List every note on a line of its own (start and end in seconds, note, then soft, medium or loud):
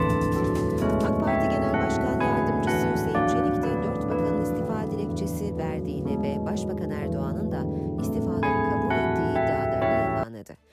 0.00 0.25 E3 medium
0.00 0.31 A4 soft
0.00 0.33 A5 medium
0.36 0.73 F#3 medium
0.36 2.17 A4 soft
0.81 1.18 G#3 medium
0.81 1.26 C#5 medium
1.27 1.65 A3 soft
1.27 1.72 E5 medium
1.74 2.11 F#3 soft
1.74 2.18 F#5 medium
2.20 2.58 D3 soft
2.20 3.62 B4 soft
2.20 2.65 G#5 medium
2.67 3.05 E3 soft
2.67 3.12 F#5 medium
3.15 3.53 F#3 soft
3.15 3.60 D5 medium
3.63 4.02 D3 soft
3.63 4.09 B4 medium
4.11 4.50 E3 soft
4.11 6.98 B4 medium
4.60 4.99 D3 soft
5.08 5.47 E3 soft
5.56 5.96 F#3 soft
6.05 6.44 G#3 soft
6.54 6.92 F#3 soft
7.02 7.40 E3 soft
7.51 7.89 D3 soft
7.98 10.23 A3 medium
8.43 8.88 G#5 medium
8.90 9.81 E4 soft
8.90 9.34 F#5 medium
9.36 9.79 E5 medium
9.81 10.23 E4 soft
9.81 10.23 C#5 medium
9.81 10.23 E5 medium